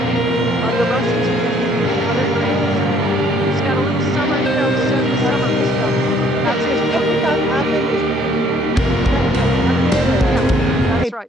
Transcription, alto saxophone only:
0.00 0.14 A#4 medium
0.15 0.74 A#4 medium
0.72 1.03 C5 loud
1.02 1.90 G#4 medium
1.89 2.44 A#4 medium
2.45 3.05 A#4 medium
3.03 3.89 G4 medium
4.46 5.05 C5 loud
5.03 5.31 A#4 medium
5.32 5.62 A#4 medium
5.61 6.49 G4 medium
6.47 7.62 A#4 loud
7.63 7.94 A#4 medium
7.93 8.51 G4 medium
8.79 9.32 A#4 medium
9.35 9.93 A#4 medium
9.92 10.24 C5 loud
10.22 11.04 G#4 medium

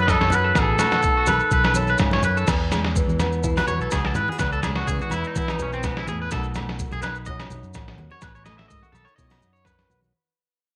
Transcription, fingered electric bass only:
0.00 0.17 F#2 medium
0.19 0.51 F#2 medium
0.55 0.77 A1 loud
1.27 1.39 B1 medium
1.51 1.94 B1 medium
2.00 2.21 G#2 medium
2.23 2.45 F#2 medium
2.48 3.01 E2 loud
3.08 3.60 E2 medium
3.67 3.78 E2 medium
3.79 3.89 B1 medium
3.92 4.13 C#2 medium
4.14 4.26 G#2 medium
4.40 4.82 C#2 medium
4.87 4.99 C#3 medium
5.11 5.22 E2 medium
5.36 5.57 E3 medium
5.59 6.01 B1 medium
6.07 6.28 E2 medium
6.32 6.85 B1 loud
6.92 7.43 B1 medium
7.50 7.62 B1 medium
7.63 7.73 F#2 medium
7.75 7.96 A1 medium
7.97 8.09 D#2 medium
8.23 8.64 A1 medium
8.70 8.81 G#2 medium
8.93 9.05 B1 medium
9.18 9.39 B2 medium
9.42 9.84 F#2 medium
9.90 10.11 B1 medium

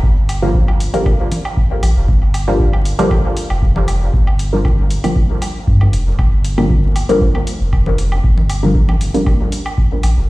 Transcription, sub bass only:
0.03 0.89 G1 loud
1.83 1.93 A1 loud
1.96 2.05 F1 medium
2.08 2.94 G1 loud
3.50 4.09 F1 medium
4.14 4.99 G1 loud
5.67 5.87 G2 medium
5.93 6.13 F1 loud
6.19 7.04 G1 loud
7.61 8.19 F1 medium
8.24 9.09 G1 loud
10.03 10.14 A1 loud
10.17 10.26 F1 medium

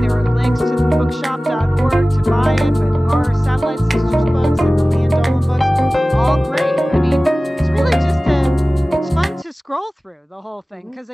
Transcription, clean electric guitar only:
0.26 muted clean electric guitar stroke soft
0.44 0.53 B3 medium
0.92 1.03 D#4 medium
1.46 1.54 D#4 medium
1.61 muted clean electric guitar stroke soft
1.79 1.87 B3 medium
1.93 2.03 F4 medium
2.28 muted clean electric guitar stroke soft
2.46 2.54 D#4 medium
2.61 2.71 D4 medium
2.95 muted clean electric guitar stroke soft
3.13 3.20 D4 medium
3.62 3.72 D#4 medium
4.13 4.21 D#4 medium
4.28 muted clean electric guitar stroke soft
4.44 4.53 D4 medium
4.59 4.70 F4 medium
4.93 muted clean electric guitar stroke soft
5.12 5.20 D#4 medium
5.27 5.37 C4 medium
5.59 muted clean electric guitar stroke soft
5.79 5.87 C4 medium
6.28 6.38 D#4 medium
6.78 6.86 D#4 medium
6.94 muted clean electric guitar stroke soft
7.12 7.20 C#4 medium
7.27 7.37 D#4 medium
7.59 muted clean electric guitar stroke soft
7.78 7.86 C#4 medium
7.93 8.03 C4 medium
8.27 muted clean electric guitar stroke soft
8.45 8.53 C4 medium
8.92 9.03 D#4 medium

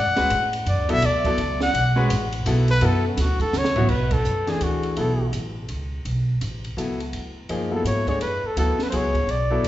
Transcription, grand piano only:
0.16 0.29 G#3 medium
0.16 0.29 C#4 medium
0.16 0.30 F#4 medium
0.16 0.30 B4 medium
0.89 1.01 F#3 medium
0.89 1.01 B3 medium
0.89 1.01 E4 medium
0.89 1.02 A4 medium
1.25 1.37 F#3 medium
1.25 1.37 B3 medium
1.25 1.38 E4 medium
1.25 1.38 A4 medium
1.96 2.08 G#3 medium
1.96 2.08 C#4 medium
1.96 2.09 F#4 medium
1.96 2.09 B4 medium
2.46 2.66 F#3 medium
2.46 2.66 B3 medium
2.46 2.67 E4 medium
2.46 2.67 A4 medium
2.81 3.02 F#3 medium
2.81 3.02 B3 medium
2.81 3.02 E4 medium
2.81 3.02 A4 medium
3.76 3.88 F#3 medium
3.76 3.88 B3 medium
3.76 3.88 E4 medium
3.76 3.89 F#4 medium
4.47 4.94 E3 medium
4.47 4.95 A3 medium
4.47 4.95 D4 medium
4.47 4.95 G#4 medium
4.97 5.17 F#3 medium
4.97 5.17 B3 medium
4.97 5.17 E4 medium
4.97 5.18 A4 medium
6.77 6.97 F#3 medium
6.77 6.97 B3 soft
6.77 6.98 E4 soft
6.77 6.98 A4 medium
7.49 7.69 F3 medium
7.49 7.70 A#3 medium
7.49 7.70 D#4 medium
7.49 7.70 G#4 medium
7.71 8.02 F#3 soft
7.71 8.03 B3 soft
7.71 8.03 E4 soft
7.71 8.03 A4 medium
8.08 8.20 A3 medium
8.08 8.20 D4 soft
8.08 8.20 G#4 medium
8.08 8.20 C#5 medium
8.57 8.77 F#3 medium
8.57 8.77 B3 medium
8.57 8.77 E4 soft
8.57 8.78 A4 medium
8.92 9.13 F#3 medium
8.92 9.13 B3 soft
8.92 9.13 E4 soft
8.92 9.13 G#4 medium
9.51 9.63 F#3 medium
9.51 9.63 B3 medium
9.51 9.63 E4 medium
9.51 9.63 A4 medium

